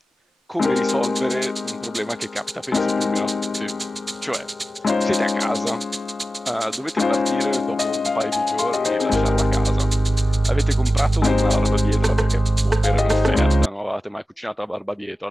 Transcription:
0.60 2.69 G#3 medium
0.60 2.70 C4 medium
0.60 2.71 D#4 medium
0.60 shaker medium
0.64 2.71 G4 medium
0.64 2.72 A#4 medium
0.76 shaker soft
0.89 shaker medium
1.03 shaker medium
1.16 shaker medium
1.30 shaker soft
1.42 shaker medium
1.56 shaker soft
1.68 shaker medium
1.83 shaker soft
1.95 shaker medium
2.10 shaker soft
2.21 shaker medium
2.36 shaker soft
2.48 shaker medium
2.63 shaker soft
2.72 4.82 G#3 medium
2.72 4.82 C4 medium
2.72 4.83 D#4 medium
2.72 4.84 G4 medium
2.72 shaker medium
2.77 4.84 A#4 medium
2.89 shaker soft
3.01 shaker medium
3.16 shaker medium
3.28 shaker medium
3.43 shaker soft
3.55 shaker medium
3.68 shaker medium
3.80 shaker medium
3.96 shaker soft
4.08 shaker medium
4.22 shaker soft
4.34 shaker medium
4.49 shaker medium
4.60 shaker medium
4.76 shaker soft
4.84 6.94 G#3 medium
4.84 6.95 C#4 medium
4.84 6.95 D#4 medium
4.84 shaker medium
4.88 6.96 F4 medium
4.88 6.97 C5 medium
5.01 shaker medium
5.13 shaker medium
5.28 shaker medium
5.40 shaker medium
5.55 shaker soft
5.67 shaker loud
5.81 shaker medium
5.93 shaker medium
6.08 shaker soft
6.20 shaker medium
6.35 shaker soft
6.46 shaker medium
6.61 shaker medium
6.73 shaker medium
6.88 shaker soft
6.97 9.07 G#3 medium
6.97 8.55 C#4 medium
6.97 8.56 D#4 medium
6.97 8.56 F4 medium
6.97 shaker medium
7.02 8.57 C5 medium
7.13 shaker soft
7.26 shaker medium
7.41 shaker medium
7.53 shaker medium
7.79 8.04 D#5 medium
7.79 shaker medium
7.93 shaker medium
8.05 8.30 F5 medium
8.05 shaker medium
8.21 shaker soft
8.32 8.57 G#5 medium
8.32 shaker medium
8.47 shaker soft
8.59 8.73 G#4 soft
8.59 8.73 F5 medium
8.59 9.08 C6 medium
8.59 shaker medium
8.73 8.85 G4 medium
8.73 8.85 D#5 medium
8.73 shaker medium
8.85 8.99 D#4 medium
8.85 8.99 C5 medium
8.85 shaker medium
9.00 9.09 C4 medium
9.00 9.25 G#4 medium
9.00 shaker soft
9.09 13.33 G#1 medium
9.09 11.19 G#3 medium
9.09 11.20 C4 medium
9.09 11.20 D#4 medium
9.09 11.21 G4 medium
9.09 shaker medium
9.15 11.22 A#4 medium
9.26 shaker soft
9.38 shaker medium
9.53 shaker medium
9.65 shaker medium
9.80 shaker soft
9.92 shaker medium
10.05 shaker medium
10.17 shaker medium
10.33 shaker soft
10.45 shaker medium
10.59 shaker soft
10.71 shaker medium
10.86 shaker medium
10.98 shaker medium
11.13 shaker soft
11.22 13.05 G#3 medium
11.22 12.80 C4 medium
11.22 12.81 D#4 medium
11.22 12.81 G4 medium
11.22 shaker medium
11.27 12.82 C5 medium
11.38 shaker medium
11.51 shaker medium
11.65 shaker medium
11.78 shaker medium
11.92 shaker soft
12.04 cross-stick medium
12.04 shaker medium
12.18 cross-stick medium
12.18 shaker medium
12.30 shaker medium
12.46 shaker soft
12.58 shaker loud
12.72 cross-stick medium
12.72 shaker soft
12.84 12.98 G#4 soft
12.84 12.97 F5 medium
12.84 shaker medium
12.98 13.10 G4 medium
12.98 13.10 D#5 medium
12.98 shaker medium
13.10 13.24 D#4 medium
13.10 13.24 C5 medium
13.10 cross-stick medium
13.10 shaker medium
13.25 13.50 C4 medium
13.25 13.50 G#4 medium
13.25 cross-stick medium
13.25 shaker soft
13.34 13.65 C#2 medium
13.34 13.65 G#3 medium
13.34 13.65 C#4 medium
13.34 13.65 D#4 medium
13.34 13.65 F4 medium
13.34 shaker medium
13.39 13.65 C5 medium
13.51 shaker soft

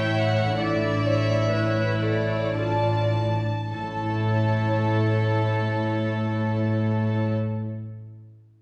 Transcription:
0.00 3.39 A1 soft
0.00 0.41 A2 soft
0.00 3.39 A2 soft
0.00 0.57 C#4 soft
0.00 0.58 E4 soft
0.00 0.59 E4 soft
0.00 0.55 A4 soft
0.00 0.56 C#5 soft
0.00 0.60 E5 soft
0.00 0.19 G5 medium
0.19 0.59 F#5 medium
0.43 3.69 A2 soft
0.47 3.71 D4 soft
0.52 3.73 F4 soft
0.56 2.53 E4 medium
0.56 4.00 A4 soft
0.56 1.02 D5 soft
0.60 1.48 D5 soft
0.60 2.02 E5 medium
1.05 1.51 C#5 soft
1.50 2.01 B4 soft
1.50 2.00 C#5 soft
2.01 2.57 A4 soft
2.01 2.56 C#5 soft
2.01 2.58 D5 medium
2.56 3.42 D4 soft
2.56 3.16 F4 soft
2.56 3.41 D5 soft
2.56 3.70 A5 soft
3.71 7.31 A1 soft
3.71 7.29 A2 soft
3.71 7.63 A2 soft
3.71 7.31 A3 soft
3.71 7.30 E4 soft
3.71 7.30 A4 soft
3.71 7.30 C#5 soft
3.71 7.28 A5 soft
3.80 7.37 A3 soft
3.87 7.44 C#4 soft
3.94 7.51 E4 soft
4.01 7.58 A4 soft
4.08 7.65 E5 soft

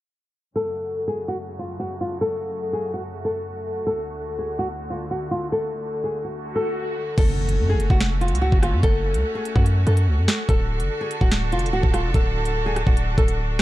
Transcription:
0.56 3.83 F#2 medium
0.56 3.83 C#3 medium
0.56 7.14 A3 medium
0.56 7.14 F#4 medium
0.56 1.04 A4 medium
1.08 1.23 G#4 medium
1.28 1.36 F#4 medium
1.59 1.75 F4 medium
1.80 1.95 F#4 medium
2.01 2.16 F4 medium
2.21 2.70 A4 loud
2.73 2.89 G#4 medium
2.94 3.02 F#4 medium
3.25 3.83 A4 medium
3.87 7.14 D2 medium
3.87 7.14 D3 medium
3.87 4.35 A4 loud
4.39 4.54 G#4 medium
4.59 4.67 F#4 medium
4.90 5.06 F4 medium
5.11 5.27 F#4 medium
5.31 5.47 F4 medium
5.52 6.01 A4 loud
5.52 swell medium
6.04 6.20 G#4 medium
6.24 6.32 F#4 medium
6.56 7.14 A4 medium
7.18 7.61 F#1 loud
7.18 10.45 A3 medium
7.18 10.45 C#4 medium
7.18 13.62 F#4 medium
7.18 7.66 A4 loud
7.18 kick loud
7.18 closed hi-hat medium
7.18 crash loud
7.18 impact medium
7.49 closed hi-hat medium
7.59 7.76 F#2 loud
7.70 7.85 G#4 medium
7.75 7.89 F#1 loud
7.80 closed hi-hat medium
7.90 8.33 F1 loud
7.90 7.98 F#4 medium
7.90 kick medium
8.00 snare loud
8.00 closed hi-hat medium
8.21 8.37 F4 medium
8.21 closed hi-hat soft
8.28 8.51 C#2 loud
8.28 closed hi-hat medium
8.35 closed hi-hat medium
8.42 8.57 F#4 medium
8.52 8.74 F#1 loud
8.52 kick medium
8.63 8.78 F4 medium
8.63 cross-stick loud
8.63 closed hi-hat medium
8.73 8.83 F#2 loud
8.83 9.16 F#1 loud
8.83 9.32 A4 loud
8.83 kick loud
8.83 closed hi-hat medium
9.14 9.24 C#2 loud
9.14 closed hi-hat medium
9.35 9.51 G#4 medium
9.45 closed hi-hat medium
9.56 9.85 F#2 loud
9.56 9.64 F#4 medium
9.56 kick medium
9.66 closed hi-hat medium
9.87 10.09 F#2 loud
9.87 10.45 A4 medium
9.87 closed hi-hat medium
9.97 closed hi-hat medium
10.07 10.19 C#2 loud
10.18 10.28 F#2 loud
10.28 cross-stick loud
10.28 snare loud
10.28 closed hi-hat medium
10.49 10.81 D1 loud
10.49 13.62 D3 medium
10.49 13.62 D4 medium
10.49 13.62 A4 medium
10.49 10.97 A4 loud
10.49 kick loud
10.49 closed hi-hat medium
10.80 10.90 F#1 loud
10.80 closed hi-hat medium
11.01 11.16 G#4 medium
11.11 closed hi-hat medium
11.21 11.54 D1 loud
11.21 11.29 F#4 medium
11.21 kick loud
11.31 snare loud
11.31 closed hi-hat medium
11.52 11.69 F1 loud
11.52 11.68 F4 medium
11.52 closed hi-hat soft
11.59 closed hi-hat medium
11.66 11.82 D1 loud
11.66 closed hi-hat medium
11.73 11.89 F#4 medium
11.83 12.05 D1 loud
11.83 kick medium
11.93 12.09 F4 medium
11.93 cross-stick loud
11.93 closed hi-hat medium
12.04 12.14 F1 loud
12.14 12.84 D1 loud
12.14 12.63 A4 loud
12.14 kick loud
12.14 closed hi-hat medium
12.45 closed hi-hat medium
12.66 12.82 G#4 medium
12.76 cross-stick medium
12.76 closed hi-hat medium
12.87 13.16 D1 loud
12.87 12.95 F#4 medium
12.87 kick loud
12.97 closed hi-hat medium
13.18 13.62 D1 loud
13.18 13.62 A4 medium
13.18 kick loud
13.18 closed hi-hat soft
13.28 closed hi-hat medium

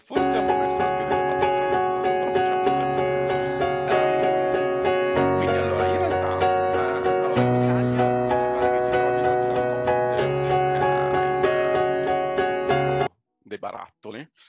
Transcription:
0.15 2.62 C#2 soft
0.15 2.63 C#3 soft
0.15 0.40 F#4 medium
0.15 0.40 G#4 medium
0.15 0.41 C#5 medium
0.15 0.41 F#5 medium
0.48 0.72 F#4 medium
0.48 0.73 G#4 medium
0.48 0.72 C#5 medium
0.48 0.73 G#5 medium
0.79 1.04 F#4 medium
0.79 1.04 G#4 medium
0.79 1.04 C#5 medium
0.79 1.04 F#5 medium
1.10 1.35 F#4 medium
1.10 1.35 G#4 medium
1.10 1.35 C#5 medium
1.10 1.35 G#5 medium
1.41 1.66 F#4 medium
1.41 1.66 G#4 medium
1.41 1.66 C#5 medium
1.41 1.66 G#5 medium
1.72 1.97 F#4 medium
1.72 1.97 G#4 medium
1.72 1.97 C#5 medium
1.72 1.98 F#5 medium
2.04 2.28 F#4 medium
2.04 2.28 G#4 medium
2.04 2.29 C#5 medium
2.04 2.29 F#5 medium
2.35 2.60 F#4 medium
2.35 2.60 G#4 medium
2.35 2.60 C#5 medium
2.35 2.60 F#5 medium
2.66 5.13 C#2 medium
2.66 5.13 C#3 medium
2.66 2.91 F#4 medium
2.66 2.91 G#4 medium
2.66 2.91 C#5 medium
2.66 2.91 F#5 medium
2.97 3.22 F#4 medium
2.97 3.22 G#4 medium
2.97 3.22 C#5 medium
2.97 3.23 F#5 medium
3.29 3.54 F#4 medium
3.29 3.54 G#4 medium
3.29 3.54 C#5 medium
3.29 3.54 F#5 medium
3.60 3.85 F#4 medium
3.60 3.85 G#4 medium
3.60 3.85 C#5 medium
3.60 3.86 F5 medium
3.90 4.16 F#4 medium
3.90 4.16 G#4 medium
3.90 4.16 C#5 medium
3.90 4.16 D#5 medium
4.22 4.47 F#4 medium
4.22 4.47 G#4 medium
4.22 4.48 C#5 medium
4.22 4.48 F#5 medium
4.54 4.79 F#4 medium
4.54 4.79 G#4 medium
4.54 4.79 C#5 medium
4.54 4.79 F#5 medium
4.85 5.10 F#4 medium
4.85 5.10 G#4 medium
4.85 5.10 C#5 medium
4.85 5.10 F#5 medium
5.15 7.32 F#1 medium
5.15 7.32 F#2 medium
5.15 5.41 F#4 medium
5.15 5.41 A#4 medium
5.15 5.41 C#5 medium
5.15 5.42 F#5 medium
5.47 5.72 F#4 medium
5.47 5.72 A#4 medium
5.47 5.73 C#5 medium
5.47 5.73 F5 medium
5.79 6.04 F#4 medium
5.79 6.04 A#4 medium
5.79 6.04 C#5 medium
5.79 6.05 F#5 medium
6.10 6.35 F#4 medium
6.10 6.35 A#4 medium
6.10 6.36 C#5 medium
6.10 6.36 F#5 medium
6.41 6.66 F#4 medium
6.41 6.66 A#4 medium
6.41 6.67 C#5 medium
6.41 6.67 F#5 loud
6.73 6.98 F#4 medium
6.73 6.98 A#4 medium
6.73 6.99 C#5 medium
6.73 6.99 F#5 medium
7.04 7.29 F#4 medium
7.04 7.30 A#4 medium
7.04 7.30 C#5 medium
7.04 7.30 F#5 medium
7.35 9.83 B1 medium
7.35 9.83 B2 medium
7.35 7.86 F#4 medium
7.35 7.86 B4 medium
7.35 7.87 D#5 medium
7.35 7.87 F#5 medium
7.98 8.23 F#4 medium
7.98 8.23 B4 medium
7.98 8.24 D#5 medium
7.98 8.24 F#5 medium
8.29 8.55 F#4 medium
8.29 8.55 B4 medium
8.29 8.55 D#5 medium
8.29 8.55 G#5 medium
8.61 8.86 F#4 medium
8.61 8.86 B4 medium
8.61 8.87 D#5 medium
8.61 8.87 F#5 medium
8.92 9.17 F#4 medium
8.92 9.18 B4 medium
8.92 9.18 D#5 medium
8.92 9.18 F#5 medium
9.24 9.49 F#4 medium
9.24 9.49 B4 medium
9.24 9.49 D#5 medium
9.24 9.49 F#5 medium
9.55 9.80 F#4 medium
9.55 9.80 B4 medium
9.55 9.81 D#5 medium
9.55 9.81 F#5 medium
9.86 10.12 F#4 medium
9.86 10.12 B4 medium
9.86 10.12 D#5 medium
9.86 10.12 G#5 medium
10.18 12.66 C#2 soft
10.18 12.66 C#3 medium
10.18 10.43 F#4 medium
10.18 10.43 G#4 medium
10.18 10.43 C#5 medium
10.18 10.44 F#5 medium
10.49 10.75 F#4 medium
10.49 10.75 G#4 medium
10.49 10.75 C#5 medium
10.49 10.75 F#5 medium
10.80 11.06 F#4 medium
10.80 11.06 G#4 medium
10.80 11.06 C#5 medium
10.80 11.07 G#5 medium
11.13 11.38 F#4 medium
11.13 11.38 G#4 medium
11.13 11.38 C#5 medium
11.13 11.38 F#5 medium
11.43 11.68 F#4 medium
11.43 11.69 G#4 medium
11.43 11.69 C#5 medium
11.43 11.69 D#5 loud
11.74 11.99 F#4 medium
11.74 12.00 G#4 medium
11.74 12.00 C#5 medium
11.74 12.00 F#5 medium
12.06 12.31 F#4 medium
12.06 12.31 G#4 medium
12.06 12.32 C#5 medium
12.06 12.32 F#5 medium
12.37 12.63 F#4 medium
12.37 12.63 G#4 medium
12.37 12.63 C#5 medium
12.37 12.63 F#5 medium
12.69 13.07 C#2 medium
12.69 13.07 C#3 medium
12.69 12.94 F#4 medium
12.69 12.94 G#4 medium
12.69 12.95 C#5 medium
12.69 12.95 F5 medium
13.00 13.07 F#4 medium
13.00 13.07 G#4 medium
13.00 13.07 C#5 medium
13.00 13.07 F5 medium

